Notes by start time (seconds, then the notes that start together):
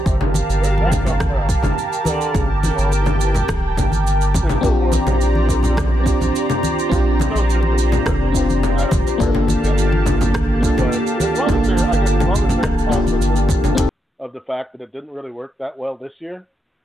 Already playing: G4
0.06 G1 A#4 F5 A5, kick, shaker
0.21 low conga
0.34 high conga, shaker
0.49 G1, shaker
0.64 shaker
0.78 high conga
0.92 kick, low conga, shaker
1.06 low conga, shaker
1.20 kick, cross-stick, high conga, low conga, shaker
1.49 kick, shaker
1.62 G1, high conga, low conga, shaker
1.78 shaker
1.93 shaker
2.05 high conga, shaker
2.21 shaker
2.35 G1 G5, kick, low conga, shaker
2.63 high conga, shaker
2.78 G1, shaker
2.92 shaker
3.06 high conga, low conga, shaker
3.21 shaker
3.35 low conga, shaker
3.48 D1, kick, cross-stick, high conga, shaker
3.77 G1, kick, low conga, shaker
3.92 high conga, shaker
4.07 shaker
4.21 shaker
4.34 kick, high conga, low conga, shaker
4.49 low conga, shaker
4.61 A#1 C4 D4 F4 C5 D5 A#5, kick, shaker
4.66 G4
4.92 high conga, shaker
5.06 A#1, low conga, shaker
5.21 shaker
5.35 high conga
5.49 kick, shaker
5.63 low conga, shaker
5.77 kick, cross-stick, high conga, low conga, shaker
6.04 C4 D4 F4, kick, shaker
6.08 G4
6.20 A#1, high conga, low conga, shaker
6.36 shaker
6.50 low conga, shaker
6.63 high conga, shaker
6.79 shaker
6.89 A#1 C4 D4 F4, kick, shaker
6.94 G4
7.20 high conga, low conga, shaker
7.35 A#1, shaker
7.50 shaker
7.63 high conga
7.78 shaker
7.92 low conga, shaker
8.06 F1, kick, cross-stick, high conga, shaker
8.32 C4 D4 F4, kick, shaker
8.37 G4
8.49 high conga, shaker
8.63 low conga, shaker
8.78 shaker
8.91 F1, kick, high conga, low conga, shaker
9.07 shaker
9.18 G1 A#3 D4 F4 G4 F5 A5, kick, shaker
9.23 A4
9.35 low conga
9.48 high conga, shaker
9.63 G1, shaker
9.78 shaker
9.92 high conga
10.06 kick, low conga, shaker
10.21 low conga, shaker
10.34 kick, cross-stick, high conga, low conga, shaker
10.61 A#3 D4 F4, kick, shaker
10.66 A4
10.77 G1, high conga, low conga, shaker
10.92 shaker
11.07 shaker
11.20 high conga, shaker
11.35 shaker
11.46 G1 A#3 D4 F4, kick, low conga, shaker
11.51 A4
11.64 shaker
11.77 high conga, shaker
11.92 G1, shaker
12.06 shaker
12.20 high conga, low conga, shaker
12.34 kick, shaker
12.49 low conga, shaker
12.63 D1, kick, cross-stick, high conga, shaker
12.78 shaker
12.89 A#3 D4 F4, kick, low conga, shaker
12.94 G4
13.06 high conga, shaker
13.20 G1, shaker
13.36 shaker
13.49 kick, high conga, low conga, shaker
13.63 G1, low conga, shaker
13.75 F1 C4 D#4 G4 D#5 F5 A5, kick, closed hi-hat, shaker
13.80 A4